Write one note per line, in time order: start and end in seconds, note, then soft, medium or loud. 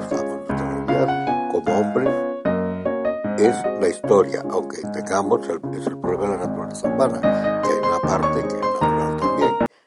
0.11 0.33 G#3 soft
0.11 0.33 C#4 soft
0.11 0.32 F4 soft
0.11 0.48 C#5 medium
0.49 0.81 C#2 medium
0.49 0.81 C#3 medium
0.88 1.22 C#3 medium
0.88 1.12 F4 soft
0.88 1.08 F5 medium
1.08 1.28 F#5 medium
1.27 1.49 B3 soft
1.27 1.49 C#4 soft
1.27 1.49 F4 soft
1.27 1.59 G#5 medium
1.66 2.00 G#2 medium
1.66 2.04 F5 medium
2.06 2.28 B3 soft
2.06 2.28 C#4 soft
2.06 2.29 F4 soft
2.06 2.38 C#5 medium
2.45 2.79 F#2 medium
2.45 2.69 A#3 soft
2.45 2.83 D#5 medium
2.85 3.07 A#3 soft
2.85 3.07 C#4 soft
2.85 3.07 F#4 soft
2.85 3.05 C#5 medium
3.05 3.42 D#5 medium
3.24 3.58 G#2 medium
3.24 3.48 C4 soft
3.44 3.64 F#5 medium
3.64 3.86 G#3 soft
3.64 3.86 C4 soft
3.64 3.87 F#4 soft
3.64 3.96 D#5 medium
4.04 4.38 C#3 medium
4.04 4.27 F4 soft
4.04 6.79 C#5 medium
4.44 4.66 G#3 soft
4.44 4.66 C#4 soft
4.44 4.66 F4 soft
4.83 5.18 G#2 soft
5.23 5.46 G#3 soft
5.23 5.46 C#4 soft
5.23 5.46 F4 soft
5.63 5.98 C#3 medium
5.63 5.87 F4 soft
6.04 6.34 C2 soft
6.04 6.34 C3 soft
6.44 6.74 G#1 soft
6.44 6.74 G#2 soft
6.84 7.14 A#1 soft
6.84 7.14 A#2 soft
6.84 7.21 C#4 soft
6.84 7.16 C#5 medium
7.23 7.57 G#1 medium
7.23 7.57 G#2 medium
7.23 7.42 D#4 medium
7.23 7.42 D#5 medium
7.44 7.63 D#4 medium
7.44 7.63 D#5 medium
7.63 7.85 G#3 soft
7.63 7.85 C4 soft
7.63 7.86 D#4 soft
7.63 7.82 C5 medium
7.63 7.82 C6 medium
7.83 8.21 C5 medium
7.83 8.21 C6 medium
8.03 8.36 D#2 medium
8.03 8.36 D#3 medium
8.23 8.60 C#5 medium
8.23 8.60 C#6 medium
8.42 8.64 G#3 soft
8.42 8.64 C4 soft
8.42 8.64 D#4 medium
8.62 8.81 C5 medium
8.62 8.82 C6 medium
8.81 9.15 D#2 medium
8.81 9.15 D#3 medium
8.81 9.19 A#4 medium
8.81 9.19 A#5 medium
9.22 9.43 G3 soft
9.22 9.44 C#4 soft
9.22 9.44 D#4 medium
9.22 9.40 C5 medium
9.22 9.41 C6 loud
9.41 9.66 A#4 medium
9.41 9.66 A#5 medium
9.60 9.66 A#1 medium
9.60 9.66 A#2 medium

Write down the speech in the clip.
estamos, nuestra realidad como hombres, es la historia, aunque tengamos, el, es el problema de la naturaleza humana, que hay una parte que es natural también,